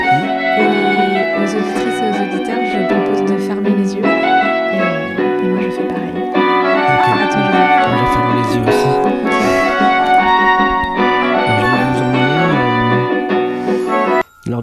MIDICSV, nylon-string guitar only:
0, 0, Header, 1, 2, 480
1, 0, Start_track
1, 0, Key_signature, 2, "minor"
1, 0, Tempo, 380952
1, 746, Time_signature, 3, 2, 24, 8
1, 6034, Tempo, 385852
1, 7977, Key_signature, 2, "minor"
1, 17760, End_track
2, 0, Start_track
2, 0, Title_t, "Nylon-string guitar"
2, 0, Program_c, 0, 24
2, 38, Note_on_c, 0, 66, 38
2, 50, Note_on_c, 0, 61, 41
2, 55, Note_on_c, 0, 58, 36
2, 60, Note_on_c, 0, 54, 31
2, 252, Note_off_c, 0, 54, 0
2, 259, Note_off_c, 0, 58, 0
2, 267, Note_on_c, 0, 54, 51
2, 268, Note_off_c, 0, 61, 0
2, 268, Note_off_c, 0, 66, 0
2, 274, Note_on_c, 0, 58, 48
2, 282, Note_on_c, 0, 66, 59
2, 284, Note_on_c, 0, 61, 44
2, 736, Note_on_c, 0, 50, 60
2, 737, Note_off_c, 0, 54, 0
2, 739, Note_off_c, 0, 58, 0
2, 743, Note_off_c, 0, 66, 0
2, 743, Note_on_c, 0, 52, 68
2, 745, Note_on_c, 0, 57, 60
2, 748, Note_off_c, 0, 61, 0
2, 748, Note_on_c, 0, 66, 72
2, 753, Note_on_c, 0, 62, 62
2, 1195, Note_off_c, 0, 52, 0
2, 1201, Note_off_c, 0, 57, 0
2, 1210, Note_on_c, 0, 52, 54
2, 1217, Note_on_c, 0, 57, 51
2, 1220, Note_off_c, 0, 62, 0
2, 1220, Note_off_c, 0, 66, 0
2, 1225, Note_on_c, 0, 62, 49
2, 1235, Note_on_c, 0, 66, 51
2, 1248, Note_off_c, 0, 50, 0
2, 1680, Note_off_c, 0, 52, 0
2, 1690, Note_off_c, 0, 57, 0
2, 1695, Note_on_c, 0, 52, 44
2, 1705, Note_on_c, 0, 57, 47
2, 1707, Note_off_c, 0, 66, 0
2, 1709, Note_off_c, 0, 62, 0
2, 1714, Note_on_c, 0, 62, 46
2, 1722, Note_on_c, 0, 66, 49
2, 1942, Note_off_c, 0, 66, 0
2, 1950, Note_off_c, 0, 62, 0
2, 1957, Note_on_c, 0, 66, 39
2, 1958, Note_off_c, 0, 52, 0
2, 1963, Note_off_c, 0, 57, 0
2, 1965, Note_on_c, 0, 62, 30
2, 1982, Note_on_c, 0, 57, 31
2, 2191, Note_off_c, 0, 62, 0
2, 2192, Note_off_c, 0, 66, 0
2, 2196, Note_on_c, 0, 47, 67
2, 2199, Note_off_c, 0, 57, 0
2, 2202, Note_on_c, 0, 54, 56
2, 2204, Note_on_c, 0, 59, 56
2, 2206, Note_on_c, 0, 62, 59
2, 2215, Note_on_c, 0, 66, 61
2, 2659, Note_off_c, 0, 54, 0
2, 2670, Note_off_c, 0, 59, 0
2, 2674, Note_on_c, 0, 54, 47
2, 2679, Note_off_c, 0, 62, 0
2, 2681, Note_off_c, 0, 47, 0
2, 2681, Note_off_c, 0, 66, 0
2, 2685, Note_on_c, 0, 59, 45
2, 2694, Note_on_c, 0, 62, 49
2, 2696, Note_on_c, 0, 66, 58
2, 2911, Note_off_c, 0, 66, 0
2, 2926, Note_on_c, 0, 66, 38
2, 2929, Note_off_c, 0, 62, 0
2, 2931, Note_off_c, 0, 54, 0
2, 2933, Note_off_c, 0, 59, 0
2, 2944, Note_on_c, 0, 62, 33
2, 2948, Note_on_c, 0, 59, 24
2, 3146, Note_off_c, 0, 59, 0
2, 3148, Note_on_c, 0, 54, 48
2, 3153, Note_off_c, 0, 62, 0
2, 3159, Note_off_c, 0, 66, 0
2, 3162, Note_on_c, 0, 59, 52
2, 3169, Note_on_c, 0, 62, 41
2, 3172, Note_on_c, 0, 66, 49
2, 3396, Note_off_c, 0, 66, 0
2, 3407, Note_off_c, 0, 54, 0
2, 3411, Note_off_c, 0, 62, 0
2, 3411, Note_on_c, 0, 66, 38
2, 3414, Note_off_c, 0, 59, 0
2, 3426, Note_on_c, 0, 62, 28
2, 3429, Note_on_c, 0, 59, 35
2, 3634, Note_off_c, 0, 59, 0
2, 3640, Note_off_c, 0, 62, 0
2, 3640, Note_off_c, 0, 66, 0
2, 3644, Note_on_c, 0, 43, 62
2, 3644, Note_on_c, 0, 50, 73
2, 3649, Note_on_c, 0, 59, 58
2, 3653, Note_on_c, 0, 55, 60
2, 3655, Note_on_c, 0, 62, 66
2, 3657, Note_on_c, 0, 67, 66
2, 4100, Note_off_c, 0, 55, 0
2, 4108, Note_off_c, 0, 59, 0
2, 4111, Note_off_c, 0, 62, 0
2, 4115, Note_on_c, 0, 55, 42
2, 4116, Note_off_c, 0, 67, 0
2, 4120, Note_off_c, 0, 43, 0
2, 4121, Note_off_c, 0, 50, 0
2, 4123, Note_on_c, 0, 59, 44
2, 4126, Note_on_c, 0, 62, 49
2, 4131, Note_on_c, 0, 67, 54
2, 4573, Note_off_c, 0, 55, 0
2, 4580, Note_off_c, 0, 59, 0
2, 4588, Note_off_c, 0, 62, 0
2, 4588, Note_on_c, 0, 55, 56
2, 4591, Note_off_c, 0, 67, 0
2, 4595, Note_on_c, 0, 59, 53
2, 4603, Note_on_c, 0, 62, 51
2, 4607, Note_on_c, 0, 67, 61
2, 5069, Note_on_c, 0, 42, 58
2, 5070, Note_off_c, 0, 55, 0
2, 5075, Note_off_c, 0, 59, 0
2, 5075, Note_on_c, 0, 52, 70
2, 5076, Note_on_c, 0, 49, 60
2, 5078, Note_off_c, 0, 62, 0
2, 5079, Note_off_c, 0, 67, 0
2, 5080, Note_on_c, 0, 58, 63
2, 5084, Note_on_c, 0, 66, 70
2, 5086, Note_on_c, 0, 61, 83
2, 5536, Note_off_c, 0, 52, 0
2, 5540, Note_off_c, 0, 58, 0
2, 5546, Note_off_c, 0, 61, 0
2, 5551, Note_off_c, 0, 42, 0
2, 5551, Note_on_c, 0, 52, 49
2, 5554, Note_off_c, 0, 49, 0
2, 5555, Note_on_c, 0, 58, 50
2, 5561, Note_on_c, 0, 61, 49
2, 5567, Note_off_c, 0, 66, 0
2, 5572, Note_on_c, 0, 66, 62
2, 6007, Note_off_c, 0, 52, 0
2, 6010, Note_off_c, 0, 58, 0
2, 6018, Note_off_c, 0, 61, 0
2, 6022, Note_on_c, 0, 52, 42
2, 6025, Note_on_c, 0, 58, 58
2, 6032, Note_off_c, 0, 66, 0
2, 6033, Note_on_c, 0, 61, 43
2, 6037, Note_on_c, 0, 66, 41
2, 6509, Note_off_c, 0, 52, 0
2, 6511, Note_off_c, 0, 58, 0
2, 6511, Note_on_c, 0, 47, 58
2, 6513, Note_off_c, 0, 61, 0
2, 6517, Note_on_c, 0, 54, 60
2, 6518, Note_on_c, 0, 62, 62
2, 6522, Note_on_c, 0, 59, 65
2, 6525, Note_off_c, 0, 66, 0
2, 6530, Note_on_c, 0, 66, 57
2, 6995, Note_off_c, 0, 54, 0
2, 6997, Note_off_c, 0, 47, 0
2, 6999, Note_on_c, 0, 54, 49
2, 7003, Note_off_c, 0, 59, 0
2, 7008, Note_off_c, 0, 62, 0
2, 7008, Note_on_c, 0, 59, 45
2, 7013, Note_on_c, 0, 62, 42
2, 7016, Note_off_c, 0, 66, 0
2, 7021, Note_on_c, 0, 66, 49
2, 7242, Note_off_c, 0, 66, 0
2, 7255, Note_off_c, 0, 54, 0
2, 7256, Note_off_c, 0, 62, 0
2, 7257, Note_on_c, 0, 66, 34
2, 7259, Note_off_c, 0, 59, 0
2, 7270, Note_on_c, 0, 62, 33
2, 7277, Note_on_c, 0, 59, 35
2, 7470, Note_off_c, 0, 59, 0
2, 7472, Note_off_c, 0, 62, 0
2, 7477, Note_off_c, 0, 66, 0
2, 7478, Note_on_c, 0, 54, 48
2, 7485, Note_on_c, 0, 59, 40
2, 7487, Note_on_c, 0, 62, 50
2, 7492, Note_on_c, 0, 66, 49
2, 7716, Note_off_c, 0, 66, 0
2, 7727, Note_off_c, 0, 62, 0
2, 7731, Note_on_c, 0, 66, 41
2, 7734, Note_off_c, 0, 59, 0
2, 7740, Note_off_c, 0, 54, 0
2, 7742, Note_on_c, 0, 62, 27
2, 7749, Note_on_c, 0, 59, 34
2, 7957, Note_off_c, 0, 62, 0
2, 7964, Note_off_c, 0, 59, 0
2, 7967, Note_off_c, 0, 66, 0
2, 7967, Note_on_c, 0, 47, 53
2, 7969, Note_on_c, 0, 61, 63
2, 7971, Note_on_c, 0, 54, 76
2, 7972, Note_on_c, 0, 62, 76
2, 7982, Note_on_c, 0, 66, 67
2, 8445, Note_off_c, 0, 54, 0
2, 8449, Note_off_c, 0, 62, 0
2, 8450, Note_on_c, 0, 54, 44
2, 8451, Note_off_c, 0, 61, 0
2, 8456, Note_on_c, 0, 61, 47
2, 8458, Note_off_c, 0, 47, 0
2, 8464, Note_on_c, 0, 62, 46
2, 8469, Note_off_c, 0, 66, 0
2, 8474, Note_on_c, 0, 66, 50
2, 8935, Note_off_c, 0, 54, 0
2, 8940, Note_on_c, 0, 54, 52
2, 8942, Note_off_c, 0, 62, 0
2, 8943, Note_off_c, 0, 61, 0
2, 8948, Note_on_c, 0, 61, 60
2, 8957, Note_on_c, 0, 62, 53
2, 8963, Note_off_c, 0, 66, 0
2, 8968, Note_on_c, 0, 66, 54
2, 9179, Note_off_c, 0, 66, 0
2, 9190, Note_off_c, 0, 62, 0
2, 9194, Note_on_c, 0, 66, 41
2, 9196, Note_off_c, 0, 54, 0
2, 9196, Note_off_c, 0, 61, 0
2, 9205, Note_on_c, 0, 62, 35
2, 9211, Note_on_c, 0, 61, 37
2, 9419, Note_off_c, 0, 61, 0
2, 9423, Note_off_c, 0, 62, 0
2, 9424, Note_off_c, 0, 66, 0
2, 9426, Note_on_c, 0, 47, 67
2, 9432, Note_on_c, 0, 54, 74
2, 9434, Note_on_c, 0, 61, 63
2, 9438, Note_on_c, 0, 62, 79
2, 9444, Note_on_c, 0, 66, 85
2, 9901, Note_off_c, 0, 54, 0
2, 9903, Note_off_c, 0, 62, 0
2, 9904, Note_off_c, 0, 47, 0
2, 9906, Note_off_c, 0, 61, 0
2, 9906, Note_on_c, 0, 54, 49
2, 9911, Note_on_c, 0, 61, 53
2, 9916, Note_off_c, 0, 66, 0
2, 9918, Note_on_c, 0, 62, 47
2, 9921, Note_on_c, 0, 66, 52
2, 10136, Note_off_c, 0, 66, 0
2, 10151, Note_on_c, 0, 66, 43
2, 10152, Note_off_c, 0, 62, 0
2, 10156, Note_off_c, 0, 54, 0
2, 10158, Note_off_c, 0, 61, 0
2, 10167, Note_on_c, 0, 62, 40
2, 10175, Note_on_c, 0, 61, 37
2, 10372, Note_off_c, 0, 61, 0
2, 10378, Note_off_c, 0, 66, 0
2, 10380, Note_off_c, 0, 62, 0
2, 10385, Note_on_c, 0, 54, 51
2, 10387, Note_on_c, 0, 61, 54
2, 10395, Note_on_c, 0, 62, 67
2, 10403, Note_on_c, 0, 66, 57
2, 10613, Note_off_c, 0, 66, 0
2, 10622, Note_off_c, 0, 62, 0
2, 10628, Note_on_c, 0, 66, 43
2, 10631, Note_off_c, 0, 54, 0
2, 10632, Note_off_c, 0, 61, 0
2, 10637, Note_on_c, 0, 62, 44
2, 10652, Note_on_c, 0, 61, 41
2, 10851, Note_on_c, 0, 42, 76
2, 10853, Note_off_c, 0, 61, 0
2, 10853, Note_off_c, 0, 66, 0
2, 10854, Note_on_c, 0, 54, 88
2, 10857, Note_off_c, 0, 62, 0
2, 10857, Note_on_c, 0, 49, 98
2, 10860, Note_on_c, 0, 59, 84
2, 10866, Note_on_c, 0, 66, 82
2, 10868, Note_on_c, 0, 61, 76
2, 11316, Note_off_c, 0, 59, 0
2, 11326, Note_off_c, 0, 42, 0
2, 11326, Note_off_c, 0, 54, 0
2, 11329, Note_off_c, 0, 49, 0
2, 11329, Note_off_c, 0, 61, 0
2, 11331, Note_on_c, 0, 54, 65
2, 11331, Note_on_c, 0, 59, 64
2, 11342, Note_off_c, 0, 66, 0
2, 11344, Note_on_c, 0, 61, 63
2, 11347, Note_on_c, 0, 66, 72
2, 11560, Note_off_c, 0, 66, 0
2, 11569, Note_off_c, 0, 61, 0
2, 11575, Note_off_c, 0, 59, 0
2, 11575, Note_on_c, 0, 66, 38
2, 11579, Note_off_c, 0, 54, 0
2, 11584, Note_on_c, 0, 61, 43
2, 11590, Note_on_c, 0, 59, 35
2, 11595, Note_on_c, 0, 54, 31
2, 11768, Note_off_c, 0, 54, 0
2, 11777, Note_off_c, 0, 59, 0
2, 11783, Note_on_c, 0, 54, 51
2, 11785, Note_off_c, 0, 61, 0
2, 11792, Note_off_c, 0, 66, 0
2, 11792, Note_on_c, 0, 59, 54
2, 11800, Note_on_c, 0, 61, 54
2, 11807, Note_on_c, 0, 66, 60
2, 12026, Note_off_c, 0, 66, 0
2, 12028, Note_off_c, 0, 61, 0
2, 12038, Note_off_c, 0, 59, 0
2, 12041, Note_on_c, 0, 66, 41
2, 12043, Note_off_c, 0, 54, 0
2, 12043, Note_on_c, 0, 61, 41
2, 12053, Note_on_c, 0, 59, 30
2, 12059, Note_on_c, 0, 54, 36
2, 12249, Note_off_c, 0, 54, 0
2, 12252, Note_off_c, 0, 61, 0
2, 12252, Note_on_c, 0, 42, 56
2, 12257, Note_off_c, 0, 66, 0
2, 12260, Note_off_c, 0, 59, 0
2, 12261, Note_on_c, 0, 49, 57
2, 12264, Note_on_c, 0, 54, 58
2, 12265, Note_on_c, 0, 58, 66
2, 12267, Note_on_c, 0, 61, 76
2, 12272, Note_on_c, 0, 66, 82
2, 12739, Note_off_c, 0, 54, 0
2, 12740, Note_off_c, 0, 58, 0
2, 12743, Note_off_c, 0, 42, 0
2, 12744, Note_off_c, 0, 61, 0
2, 12744, Note_on_c, 0, 54, 43
2, 12748, Note_off_c, 0, 49, 0
2, 12755, Note_on_c, 0, 58, 48
2, 12759, Note_on_c, 0, 61, 58
2, 12760, Note_off_c, 0, 66, 0
2, 12765, Note_on_c, 0, 66, 60
2, 12979, Note_off_c, 0, 66, 0
2, 12983, Note_off_c, 0, 61, 0
2, 12994, Note_on_c, 0, 66, 42
2, 12997, Note_off_c, 0, 58, 0
2, 12998, Note_on_c, 0, 61, 30
2, 13003, Note_off_c, 0, 54, 0
2, 13012, Note_on_c, 0, 58, 37
2, 13015, Note_on_c, 0, 54, 30
2, 13218, Note_off_c, 0, 54, 0
2, 13227, Note_off_c, 0, 58, 0
2, 13232, Note_off_c, 0, 66, 0
2, 13233, Note_on_c, 0, 54, 58
2, 13234, Note_off_c, 0, 61, 0
2, 13242, Note_on_c, 0, 58, 45
2, 13248, Note_on_c, 0, 61, 55
2, 13254, Note_on_c, 0, 66, 45
2, 13718, Note_off_c, 0, 54, 0
2, 13721, Note_off_c, 0, 58, 0
2, 13721, Note_on_c, 0, 47, 66
2, 13723, Note_on_c, 0, 54, 76
2, 13725, Note_off_c, 0, 61, 0
2, 13726, Note_on_c, 0, 59, 78
2, 13730, Note_on_c, 0, 62, 72
2, 13734, Note_off_c, 0, 66, 0
2, 13739, Note_on_c, 0, 66, 71
2, 14204, Note_off_c, 0, 54, 0
2, 14208, Note_off_c, 0, 47, 0
2, 14209, Note_on_c, 0, 54, 61
2, 14210, Note_off_c, 0, 59, 0
2, 14215, Note_on_c, 0, 59, 51
2, 14221, Note_off_c, 0, 62, 0
2, 14225, Note_off_c, 0, 66, 0
2, 14226, Note_on_c, 0, 62, 57
2, 14230, Note_on_c, 0, 66, 56
2, 14455, Note_off_c, 0, 66, 0
2, 14463, Note_off_c, 0, 54, 0
2, 14463, Note_off_c, 0, 62, 0
2, 14466, Note_off_c, 0, 59, 0
2, 14470, Note_on_c, 0, 66, 38
2, 14478, Note_on_c, 0, 62, 36
2, 14492, Note_on_c, 0, 59, 31
2, 14667, Note_off_c, 0, 59, 0
2, 14673, Note_off_c, 0, 62, 0
2, 14677, Note_on_c, 0, 54, 52
2, 14681, Note_off_c, 0, 66, 0
2, 14682, Note_on_c, 0, 59, 57
2, 14688, Note_on_c, 0, 62, 55
2, 14696, Note_on_c, 0, 66, 50
2, 14926, Note_off_c, 0, 66, 0
2, 14936, Note_off_c, 0, 54, 0
2, 14938, Note_off_c, 0, 59, 0
2, 14938, Note_off_c, 0, 62, 0
2, 14940, Note_on_c, 0, 66, 38
2, 14953, Note_on_c, 0, 62, 40
2, 14963, Note_on_c, 0, 59, 33
2, 15160, Note_off_c, 0, 59, 0
2, 15162, Note_off_c, 0, 62, 0
2, 15162, Note_on_c, 0, 47, 70
2, 15165, Note_off_c, 0, 66, 0
2, 15168, Note_on_c, 0, 54, 68
2, 15175, Note_on_c, 0, 59, 55
2, 15177, Note_on_c, 0, 62, 66
2, 15180, Note_on_c, 0, 66, 81
2, 15625, Note_off_c, 0, 54, 0
2, 15630, Note_on_c, 0, 54, 54
2, 15635, Note_off_c, 0, 59, 0
2, 15640, Note_on_c, 0, 59, 56
2, 15645, Note_off_c, 0, 47, 0
2, 15645, Note_off_c, 0, 62, 0
2, 15647, Note_off_c, 0, 66, 0
2, 15650, Note_on_c, 0, 62, 58
2, 15652, Note_on_c, 0, 66, 65
2, 16123, Note_off_c, 0, 54, 0
2, 16127, Note_off_c, 0, 59, 0
2, 16128, Note_on_c, 0, 54, 51
2, 16132, Note_on_c, 0, 59, 50
2, 16134, Note_off_c, 0, 62, 0
2, 16139, Note_on_c, 0, 62, 62
2, 16140, Note_off_c, 0, 66, 0
2, 16145, Note_on_c, 0, 66, 56
2, 16357, Note_off_c, 0, 66, 0
2, 16366, Note_off_c, 0, 62, 0
2, 16372, Note_on_c, 0, 66, 43
2, 16373, Note_off_c, 0, 59, 0
2, 16379, Note_off_c, 0, 54, 0
2, 16381, Note_on_c, 0, 62, 45
2, 16388, Note_on_c, 0, 59, 44
2, 16600, Note_off_c, 0, 59, 0
2, 16602, Note_off_c, 0, 62, 0
2, 16602, Note_off_c, 0, 66, 0
2, 16607, Note_on_c, 0, 47, 77
2, 16608, Note_on_c, 0, 54, 82
2, 16615, Note_on_c, 0, 59, 76
2, 16617, Note_on_c, 0, 62, 88
2, 16624, Note_on_c, 0, 66, 90
2, 17075, Note_off_c, 0, 54, 0
2, 17080, Note_on_c, 0, 54, 61
2, 17083, Note_off_c, 0, 47, 0
2, 17086, Note_off_c, 0, 59, 0
2, 17091, Note_on_c, 0, 59, 65
2, 17092, Note_off_c, 0, 62, 0
2, 17092, Note_off_c, 0, 66, 0
2, 17097, Note_on_c, 0, 62, 57
2, 17097, Note_on_c, 0, 66, 60
2, 17314, Note_off_c, 0, 66, 0
2, 17329, Note_on_c, 0, 66, 44
2, 17330, Note_off_c, 0, 62, 0
2, 17332, Note_off_c, 0, 54, 0
2, 17335, Note_off_c, 0, 59, 0
2, 17345, Note_on_c, 0, 62, 37
2, 17349, Note_on_c, 0, 59, 34
2, 17549, Note_off_c, 0, 59, 0
2, 17557, Note_off_c, 0, 62, 0
2, 17557, Note_on_c, 0, 54, 55
2, 17558, Note_off_c, 0, 66, 0
2, 17564, Note_on_c, 0, 59, 53
2, 17572, Note_on_c, 0, 62, 59
2, 17580, Note_on_c, 0, 66, 58
2, 17760, Note_off_c, 0, 54, 0
2, 17760, Note_off_c, 0, 59, 0
2, 17760, Note_off_c, 0, 62, 0
2, 17760, Note_off_c, 0, 66, 0
2, 17760, End_track
0, 0, End_of_file